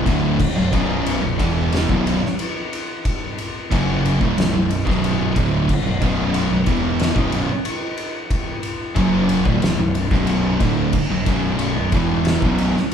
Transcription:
0.06 fingered electric bass D1, distorted electric guitar D2 A2 D3, kick, ride
0.40 kick, crash
0.56 fingered electric bass B0, distorted electric guitar B1 F#2
0.72 fingered electric bass B0, distorted electric guitar B1 F#2 B2, kick, ride
1.06 ride
1.23 fingered electric bass B0, distorted electric guitar B1 F#2
1.38 fingered electric bass E1, distorted electric guitar E2 B2 E3, kick, ride
1.72 snare, ride
1.87 fingered electric bass B0, distorted electric guitar B1 F#2 B2, kick
2.07 ride
2.26 snare
2.39 ride
2.73 ride
3.05 kick, ride
3.38 ride
3.71 fingered electric bass F#1, distorted electric guitar F#2 C#3 F#3, kick, ride
4.05 ride
4.21 fingered electric bass D1, distorted electric guitar D2 A2, kick
4.36 fingered electric bass B0, distorted electric guitar B1 F#2, snare, ride
4.53 fingered electric bass B0, distorted electric guitar B1 F#2
4.70 ride
4.87 fingered electric bass B0, distorted electric guitar B1 F#2 B2, kick, snare
5.04 ride
5.36 fingered electric bass D1, distorted electric guitar D2 A2 D3, kick, ride
5.69 kick, crash
5.84 fingered electric bass B0, distorted electric guitar B1, overdriven electric guitar F#2
5.88 distorted electric guitar F#2
6.02 fingered electric bass B0, distorted electric guitar B1 F#2 B2, kick, ride
6.34 ride
6.51 fingered electric bass B0, distorted electric guitar B1 F#2
6.66 fingered electric bass E1, distorted electric guitar E2 B2 E3, kick, ride
6.99 snare, ride
7.15 fingered electric bass B0, distorted electric guitar B1 F#2 B2, kick
7.32 ride
7.65 ride
7.97 ride
8.31 kick, ride
8.63 ride
8.96 fingered electric bass F#1, distorted electric guitar F#2 C#3 F#3, kick, ride
9.29 ride
9.45 fingered electric bass D1, distorted electric guitar D2 A2, kick
9.61 fingered electric bass B0, distorted electric guitar B1 F#2, snare, ride
9.77 fingered electric bass B0, distorted electric guitar B1 F#2
9.95 ride
10.11 fingered electric bass B0, distorted electric guitar B1 F#2 B2, kick, snare
10.27 ride
10.60 fingered electric bass D1, distorted electric guitar D2 A2 D3, kick, ride
10.93 kick, crash
11.09 fingered electric bass B0, distorted electric guitar B1 F#2
11.26 fingered electric bass B0, distorted electric guitar B1 F#2 B2, kick, ride
11.59 ride
11.76 fingered electric bass B0, distorted electric guitar B1 F#2
11.92 fingered electric bass E1, distorted electric guitar E2 B2 E3, kick, ride
12.25 snare, ride
12.42 fingered electric bass B0, distorted electric guitar B1 F#2 B2, kick
12.58 ride
12.77 snare

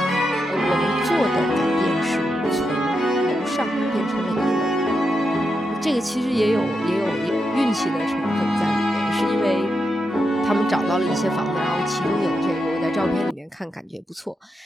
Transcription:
Already playing: grand piano D2 A3 C#4 F#4, viola F#3, violin C#6
0.09 viola D4, cello B4, violin B5
0.32 cello A4, violin A5
0.54 grand piano D#2 A3 C4 F#4, viola C4, cello G#4, violin G#5
1.02 viola B3
1.26 cello F#4, violin F#5
1.49 grand piano E2 G#3 B3 B4, viola C#4, cello E4, violin E5
1.97 viola B3
2.43 grand piano F#2 A3 D4 A4, viola A3, cello F#4, violin F#5
2.69 cello G#4, violin G#5
2.93 viola B3, cello F#4, violin F#5
3.28 cello E4, violin E5
3.40 viola A3, cello D4, violin D5
3.76 cello C#4, violin C#5
3.87 cello B3, violin B4
4.25 cello A3, violin A4
4.36 grand piano E2 A3 C#4 A4, viola C#4, cello F#4, violin F#5
4.86 grand piano E2 A3 C#4 A4, cello E4, violin E5
5.34 grand piano E2 G#3 B3 B4
6.33 grand piano A2, viola C#4, cello C#4, violin A4
6.81 viola E4, cello E4
7.05 viola D4, violin B4
7.28 grand piano A3 E4 C#5, viola C#4, violin A4
7.53 violin G#4
7.76 viola C#4, cello C#4, violin F#4
7.99 violin E4
8.23 grand piano G#2, cello B3, viola E4, violin G#4
8.71 cello E4
9.17 grand piano B3 E4 B4, cello C#4
9.65 cello B3, viola E4
10.12 grand piano F#2 C#4 F#4 A4, cello A3, viola F#4, violin A4
10.83 violin C#5
11.06 grand piano D2 D4 F#4 A4, viola F#4, violin B4
11.31 violin A4
11.54 cello B3, violin G#4
11.79 violin F#4
12.03 grand piano E2 C#4 E4 A4, viola C#4, cello C#4, violin F#4
12.52 viola C#4, violin E4
13.00 grand piano E2 B3 E4 G#4, viola B3

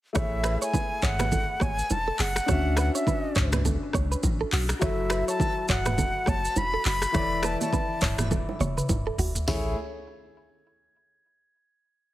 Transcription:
0.13 sub bass A1, grand piano A3 E4 G#4, clean electric guitar C#5, flute E5, finger snap, kick, cross-stick, low conga, shaker
0.18 grand piano C#5
0.44 clean electric guitar B4, finger snap, cross-stick, shaker
0.62 clean electric guitar C#5, flute G#5, shaker
0.74 clean electric guitar B4, kick, high bongo, low conga, shaker
1.02 sub bass G#1, clean electric guitar C#5, flute F#5, kick, clap, mid tom, shaker
1.19 clean electric guitar B4, finger snap, cross-stick, mid tom, low bongo, shaker
1.32 clean electric guitar A4, kick, low conga, shaker
1.60 sub bass G#1, clean electric guitar C#5, flute G#5, kick, cross-stick, low bongo, shaker
1.78 clean electric guitar B4, shaker
1.90 sub bass E1, flute A5, high bongo, shaker
2.08 clean electric guitar A4
2.19 sub bass F#1, clean electric guitar G#4, flute F#5, clap, open hi-hat, shaker
2.36 finger snap, cross-stick, shaker
2.46 sub bass D2, grand piano C#4 D4 F#4, clean electric guitar C#5, finger snap, kick, cross-stick, low conga, shaker
2.51 grand piano E5
2.77 clean electric guitar B4, flute F#5, finger snap, cross-stick, shaker
2.95 clean electric guitar C#5, flute E5, shaker
3.07 clean electric guitar B4, kick, high bongo, low conga, shaker
3.35 sub bass C#2, clean electric guitar C#5, kick, clap, mid tom, shaker
3.52 clean electric guitar B4, finger snap, cross-stick, mid tom, low bongo, shaker
3.65 clean electric guitar A4, kick, low conga, shaker
3.93 sub bass C#2, clean electric guitar C#5, kick, cross-stick, low bongo, shaker
4.12 clean electric guitar B4, shaker
4.23 sub bass A1, kick, high bongo, shaker
4.41 clean electric guitar A4
4.52 sub bass B1, clean electric guitar F#4, clap, open hi-hat, shaker
4.69 finger snap, cross-stick, shaker
4.79 sub bass F#1, grand piano F#3 E4 F#4, clean electric guitar C#5, flute E5, finger snap, kick, cross-stick, low conga, shaker
4.84 grand piano A4
5.10 clean electric guitar B4, finger snap, cross-stick, shaker
5.28 clean electric guitar C#5, flute A5, shaker
5.40 clean electric guitar B4, kick, high bongo, low conga, shaker
5.68 sub bass E1, clean electric guitar C#5, flute F#5, kick, clap, mid tom, shaker
5.86 clean electric guitar B4, finger snap, cross-stick, mid tom, low bongo, shaker
5.98 clean electric guitar A4, kick, low conga, shaker
6.26 sub bass F#1, clean electric guitar C#5, flute A5, kick, cross-stick, low bongo, shaker
6.45 clean electric guitar B4, shaker
6.56 sub bass E1, flute B5, high bongo, shaker
6.74 clean electric guitar A4
6.85 sub bass F#1, clean electric guitar F#4, flute B5, clap, open hi-hat, shaker
7.02 finger snap, cross-stick, shaker
7.12 sub bass E1, grand piano E3 E4 A4, clean electric guitar C#5, finger snap, kick, cross-stick, low conga, shaker
7.17 grand piano D5
7.43 clean electric guitar B4, flute A5, finger snap, cross-stick, low bongo, shaker
7.61 clean electric guitar C#5, flute A5, low bongo, shaker
7.73 clean electric guitar B4, kick, high bongo, low conga, shaker
8.01 sub bass D1, clean electric guitar C#5, kick, clap, mid tom, open hi-hat, shaker
8.18 clean electric guitar B4, finger snap, cross-stick, mid tom, low bongo, shaker
8.31 clean electric guitar A4, kick, high tom, high bongo, low conga, shaker
8.49 high bongo
8.60 sub bass E1, clean electric guitar C#5, mid tom, low bongo, shaker
8.77 clean electric guitar B4, mid tom, shaker
8.89 sub bass D1, kick, mid tom, high bongo, shaker
9.07 clean electric guitar A4
9.18 sub bass E1, clean electric guitar F#4, floor tom, open hi-hat, shaker
9.35 floor tom, shaker
9.48 sub bass A1, grand piano A3 E4 G#4 C#5, clean electric guitar E4, snare, floor tom, open hi-hat, low conga

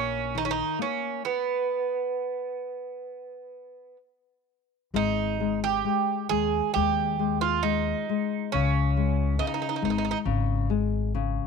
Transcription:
Already playing: upright bass A#1, nylon-string guitar A#3, bouzouki C#4
0.35 nylon-string guitar D#3, bouzouki D#4
0.45 bouzouki C#4
0.51 bouzouki D#4
0.79 nylon-string guitar A#3, bouzouki C#4
1.25 bouzouki B3
4.94 upright bass G#1, nylon-string guitar G#3, bouzouki D#4
5.40 nylon-string guitar G#3
5.64 bouzouki G4
5.85 nylon-string guitar G#3
6.29 upright bass D#2, nylon-string guitar G#3, bouzouki G#4
6.74 upright bass D#2, nylon-string guitar G#3, bouzouki G4
7.19 nylon-string guitar G#3
7.41 bouzouki F4
7.63 nylon-string guitar G#3, bouzouki D#4
8.09 nylon-string guitar G#3
8.52 upright bass C#2, nylon-string guitar C#3, bouzouki C#4
8.97 nylon-string guitar G#3
9.39 nylon-string guitar C#3, bouzouki D#4
9.47 bouzouki D#4
9.54 bouzouki D#4
9.62 bouzouki D#4
9.69 bouzouki D#4
9.76 bouzouki D#4
9.82 upright bass G#1, nylon-string guitar G#3, bouzouki D#4
9.90 bouzouki D#4
9.98 bouzouki D#4
10.05 bouzouki D#4
10.11 bouzouki D#4
10.25 upright bass G#1, nylon-string guitar C#3
10.70 nylon-string guitar G#3
11.15 nylon-string guitar C#3

